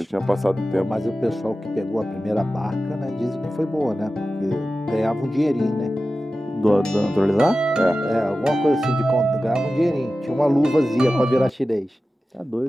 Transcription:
0, 0, Header, 1, 3, 480
1, 0, Start_track
1, 0, Key_signature, 0, "major"
1, 0, Tempo, 720288
1, 131, Time_signature, 6, 3, 24, 8
1, 7660, End_track
2, 0, Start_track
2, 0, Title_t, "Mandolin"
2, 0, Program_c, 0, 25
2, 4929, Note_on_c, 0, 76, 73
2, 5166, Note_off_c, 0, 76, 0
2, 5169, Note_on_c, 0, 77, 67
2, 5637, Note_off_c, 0, 77, 0
2, 5640, Note_on_c, 0, 79, 86
2, 5884, Note_on_c, 0, 76, 75
2, 5890, Note_off_c, 0, 79, 0
2, 6364, Note_off_c, 0, 76, 0
2, 6366, Note_on_c, 0, 72, 61
2, 7087, Note_off_c, 0, 72, 0
2, 7095, Note_on_c, 0, 72, 65
2, 7325, Note_off_c, 0, 72, 0
2, 7328, Note_on_c, 0, 74, 75
2, 7660, Note_off_c, 0, 74, 0
2, 7660, End_track
3, 0, Start_track
3, 0, Title_t, "Steel-string acoustic guitar"
3, 0, Program_c, 1, 25
3, 131, Note_on_c, 1, 48, 47
3, 137, Note_on_c, 1, 55, 46
3, 379, Note_on_c, 1, 62, 43
3, 617, Note_on_c, 1, 64, 40
3, 850, Note_off_c, 1, 48, 0
3, 855, Note_on_c, 1, 52, 47
3, 1096, Note_off_c, 1, 62, 0
3, 1098, Note_on_c, 1, 62, 39
3, 1332, Note_off_c, 1, 55, 0
3, 1343, Note_on_c, 1, 55, 43
3, 1543, Note_off_c, 1, 52, 0
3, 1572, Note_off_c, 1, 55, 0
3, 1575, Note_on_c, 1, 48, 50
3, 1580, Note_on_c, 1, 55, 43
3, 1595, Note_off_c, 1, 62, 0
3, 1811, Note_on_c, 1, 62, 50
3, 2045, Note_off_c, 1, 64, 0
3, 2053, Note_on_c, 1, 64, 41
3, 2288, Note_on_c, 1, 52, 45
3, 2291, Note_off_c, 1, 48, 0
3, 2532, Note_off_c, 1, 62, 0
3, 2535, Note_on_c, 1, 62, 41
3, 2763, Note_off_c, 1, 55, 0
3, 2771, Note_on_c, 1, 55, 44
3, 2978, Note_off_c, 1, 52, 0
3, 3004, Note_on_c, 1, 50, 55
3, 3007, Note_off_c, 1, 62, 0
3, 3009, Note_off_c, 1, 55, 0
3, 3009, Note_off_c, 1, 64, 0
3, 3010, Note_on_c, 1, 62, 46
3, 3250, Note_on_c, 1, 65, 56
3, 3489, Note_off_c, 1, 65, 0
3, 3491, Note_on_c, 1, 65, 42
3, 3727, Note_on_c, 1, 57, 46
3, 3968, Note_off_c, 1, 65, 0
3, 3975, Note_on_c, 1, 65, 47
3, 4212, Note_off_c, 1, 62, 0
3, 4215, Note_on_c, 1, 62, 44
3, 4417, Note_off_c, 1, 57, 0
3, 4421, Note_off_c, 1, 65, 0
3, 4435, Note_off_c, 1, 50, 0
3, 4443, Note_on_c, 1, 50, 49
3, 4444, Note_off_c, 1, 62, 0
3, 4447, Note_on_c, 1, 59, 47
3, 4564, Note_off_c, 1, 59, 0
3, 4564, Note_on_c, 1, 62, 41
3, 4692, Note_on_c, 1, 65, 54
3, 4924, Note_off_c, 1, 65, 0
3, 4932, Note_on_c, 1, 65, 46
3, 5170, Note_on_c, 1, 57, 49
3, 5404, Note_off_c, 1, 65, 0
3, 5412, Note_on_c, 1, 65, 47
3, 5645, Note_off_c, 1, 62, 0
3, 5653, Note_on_c, 1, 62, 50
3, 5859, Note_off_c, 1, 57, 0
3, 5860, Note_off_c, 1, 62, 0
3, 5860, Note_off_c, 1, 65, 0
3, 5886, Note_on_c, 1, 48, 50
3, 6127, Note_on_c, 1, 55, 48
3, 6371, Note_on_c, 1, 62, 39
3, 6601, Note_off_c, 1, 50, 0
3, 6603, Note_on_c, 1, 52, 43
3, 6606, Note_off_c, 1, 48, 0
3, 6847, Note_on_c, 1, 64, 46
3, 7082, Note_off_c, 1, 62, 0
3, 7084, Note_on_c, 1, 62, 49
3, 7296, Note_off_c, 1, 52, 0
3, 7324, Note_on_c, 1, 48, 49
3, 7344, Note_off_c, 1, 62, 0
3, 7561, Note_off_c, 1, 55, 0
3, 7569, Note_on_c, 1, 55, 48
3, 7660, Note_off_c, 1, 48, 0
3, 7660, Note_off_c, 1, 55, 0
3, 7660, Note_off_c, 1, 64, 0
3, 7660, End_track
0, 0, End_of_file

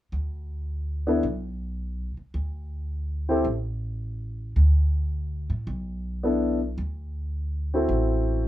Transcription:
0, 0, Header, 1, 4, 480
1, 0, Start_track
1, 0, Tempo, 554529
1, 113, Time_signature, 4, 2, 24, 8
1, 7336, End_track
2, 0, Start_track
2, 0, Title_t, "Upright piano"
2, 0, Program_c, 0, 0
2, 924, Note_on_c, 0, 59, 58
2, 924, Note_on_c, 0, 62, 49
2, 934, Note_on_c, 0, 64, 50
2, 937, Note_on_c, 0, 69, 59
2, 1058, Note_off_c, 0, 59, 0
2, 1058, Note_off_c, 0, 62, 0
2, 1063, Note_off_c, 0, 64, 0
2, 1065, Note_off_c, 0, 69, 0
2, 2845, Note_on_c, 0, 60, 57
2, 2845, Note_on_c, 0, 64, 52
2, 2853, Note_on_c, 0, 67, 53
2, 2863, Note_on_c, 0, 69, 63
2, 2979, Note_off_c, 0, 60, 0
2, 2979, Note_off_c, 0, 64, 0
2, 2983, Note_off_c, 0, 67, 0
2, 2988, Note_off_c, 0, 69, 0
2, 5395, Note_on_c, 0, 59, 47
2, 5398, Note_on_c, 0, 62, 43
2, 5403, Note_on_c, 0, 64, 43
2, 5410, Note_on_c, 0, 69, 52
2, 5693, Note_off_c, 0, 59, 0
2, 5695, Note_off_c, 0, 62, 0
2, 5697, Note_off_c, 0, 64, 0
2, 5701, Note_off_c, 0, 69, 0
2, 6697, Note_on_c, 0, 60, 55
2, 6701, Note_on_c, 0, 64, 49
2, 6708, Note_on_c, 0, 66, 50
2, 6714, Note_on_c, 0, 69, 57
2, 7289, Note_off_c, 0, 60, 0
2, 7291, Note_off_c, 0, 64, 0
2, 7295, Note_off_c, 0, 66, 0
2, 7298, Note_off_c, 0, 69, 0
2, 7336, End_track
3, 0, Start_track
3, 0, Title_t, "Upright bass"
3, 0, Program_c, 1, 32
3, 106, Note_on_c, 1, 38, 65
3, 1035, Note_off_c, 1, 38, 0
3, 1066, Note_on_c, 1, 35, 71
3, 1846, Note_off_c, 1, 35, 0
3, 2026, Note_on_c, 1, 38, 69
3, 2956, Note_off_c, 1, 38, 0
3, 2982, Note_on_c, 1, 33, 75
3, 3914, Note_off_c, 1, 33, 0
3, 3948, Note_on_c, 1, 38, 73
3, 4728, Note_off_c, 1, 38, 0
3, 4759, Note_on_c, 1, 45, 66
3, 4901, Note_off_c, 1, 45, 0
3, 4907, Note_on_c, 1, 35, 73
3, 5837, Note_off_c, 1, 35, 0
3, 5866, Note_on_c, 1, 38, 70
3, 6795, Note_off_c, 1, 38, 0
3, 6827, Note_on_c, 1, 33, 74
3, 7336, Note_off_c, 1, 33, 0
3, 7336, End_track
4, 0, Start_track
4, 0, Title_t, "Muted upright bass strokes"
4, 1880, Note_on_c, 9, 29, 34
4, 1966, Note_off_c, 9, 29, 0
4, 7336, End_track
0, 0, End_of_file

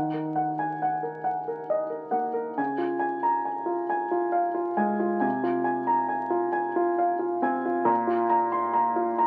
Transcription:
0, 0, Header, 1, 2, 480
1, 0, Start_track
1, 0, Tempo, 886263
1, 1403, Time_signature, 6, 3, 24, 8
1, 5020, End_track
2, 0, Start_track
2, 0, Title_t, "Grand piano"
2, 0, Program_c, 0, 0
2, 0, Note_on_c, 0, 51, 43
2, 0, Note_on_c, 0, 78, 39
2, 45, Control_c, 0, 64, 127
2, 74, Note_on_c, 0, 70, 34
2, 148, Note_off_c, 0, 78, 0
2, 192, Note_on_c, 0, 78, 37
2, 274, Note_off_c, 0, 70, 0
2, 319, Note_on_c, 0, 80, 41
2, 393, Note_off_c, 0, 78, 0
2, 443, Note_off_c, 0, 80, 0
2, 444, Note_on_c, 0, 78, 37
2, 557, Note_on_c, 0, 70, 36
2, 638, Note_off_c, 0, 78, 0
2, 672, Note_on_c, 0, 78, 38
2, 754, Note_off_c, 0, 70, 0
2, 800, Note_on_c, 0, 70, 39
2, 870, Note_off_c, 0, 78, 0
2, 920, Note_on_c, 0, 75, 41
2, 994, Note_off_c, 0, 70, 0
2, 1028, Note_on_c, 0, 70, 37
2, 1113, Note_off_c, 0, 75, 0
2, 1143, Note_on_c, 0, 78, 39
2, 1146, Note_on_c, 0, 58, 36
2, 1227, Note_off_c, 0, 70, 0
2, 1265, Note_on_c, 0, 70, 41
2, 1345, Note_off_c, 0, 78, 0
2, 1373, Note_off_c, 0, 51, 0
2, 1394, Note_off_c, 0, 58, 0
2, 1394, Note_off_c, 0, 70, 0
2, 1396, Note_on_c, 0, 49, 47
2, 1396, Note_on_c, 0, 80, 42
2, 1412, Control_c, 0, 64, 0
2, 1489, Control_c, 0, 64, 127
2, 1506, Note_on_c, 0, 65, 36
2, 1592, Note_off_c, 0, 80, 0
2, 1622, Note_on_c, 0, 80, 44
2, 1707, Note_off_c, 0, 65, 0
2, 1749, Note_on_c, 0, 82, 42
2, 1825, Note_off_c, 0, 80, 0
2, 1870, Note_on_c, 0, 80, 38
2, 1876, Note_off_c, 0, 82, 0
2, 1981, Note_on_c, 0, 65, 37
2, 2069, Note_off_c, 0, 80, 0
2, 2109, Note_on_c, 0, 80, 41
2, 2184, Note_off_c, 0, 65, 0
2, 2228, Note_on_c, 0, 65, 41
2, 2308, Note_off_c, 0, 80, 0
2, 2340, Note_on_c, 0, 77, 43
2, 2427, Note_off_c, 0, 65, 0
2, 2461, Note_on_c, 0, 65, 42
2, 2544, Note_off_c, 0, 77, 0
2, 2583, Note_on_c, 0, 56, 39
2, 2583, Note_on_c, 0, 80, 44
2, 2664, Note_off_c, 0, 65, 0
2, 2706, Note_on_c, 0, 65, 41
2, 2785, Note_off_c, 0, 80, 0
2, 2817, Note_off_c, 0, 49, 0
2, 2818, Note_on_c, 0, 80, 47
2, 2823, Note_on_c, 0, 48, 50
2, 2832, Note_off_c, 0, 56, 0
2, 2834, Note_off_c, 0, 65, 0
2, 2851, Control_c, 0, 64, 0
2, 2938, Control_c, 0, 64, 127
2, 2943, Note_on_c, 0, 65, 42
2, 3020, Note_off_c, 0, 80, 0
2, 3056, Note_on_c, 0, 80, 44
2, 3141, Note_off_c, 0, 65, 0
2, 3179, Note_on_c, 0, 82, 44
2, 3256, Note_off_c, 0, 80, 0
2, 3296, Note_on_c, 0, 80, 42
2, 3306, Note_off_c, 0, 82, 0
2, 3413, Note_on_c, 0, 65, 45
2, 3495, Note_off_c, 0, 80, 0
2, 3534, Note_on_c, 0, 80, 45
2, 3614, Note_off_c, 0, 65, 0
2, 3661, Note_on_c, 0, 65, 47
2, 3735, Note_off_c, 0, 80, 0
2, 3783, Note_on_c, 0, 77, 46
2, 3860, Note_off_c, 0, 65, 0
2, 3895, Note_on_c, 0, 65, 42
2, 3981, Note_off_c, 0, 77, 0
2, 4020, Note_on_c, 0, 60, 44
2, 4024, Note_on_c, 0, 80, 47
2, 4097, Note_off_c, 0, 65, 0
2, 4146, Note_on_c, 0, 65, 47
2, 4223, Note_off_c, 0, 80, 0
2, 4245, Note_off_c, 0, 48, 0
2, 4251, Note_on_c, 0, 46, 58
2, 4252, Note_on_c, 0, 82, 50
2, 4269, Note_off_c, 0, 60, 0
2, 4272, Note_off_c, 0, 65, 0
2, 4286, Control_c, 0, 64, 0
2, 4372, Note_on_c, 0, 65, 45
2, 4375, Control_c, 0, 64, 127
2, 4458, Note_off_c, 0, 82, 0
2, 4492, Note_on_c, 0, 82, 52
2, 4579, Note_off_c, 0, 65, 0
2, 4615, Note_on_c, 0, 84, 46
2, 4699, Note_off_c, 0, 82, 0
2, 4730, Note_on_c, 0, 82, 47
2, 4748, Note_off_c, 0, 84, 0
2, 4853, Note_on_c, 0, 65, 45
2, 4936, Note_off_c, 0, 82, 0
2, 4974, Note_on_c, 0, 82, 52
2, 5020, Note_off_c, 0, 46, 0
2, 5020, Note_off_c, 0, 65, 0
2, 5020, Note_off_c, 0, 82, 0
2, 5020, End_track
0, 0, End_of_file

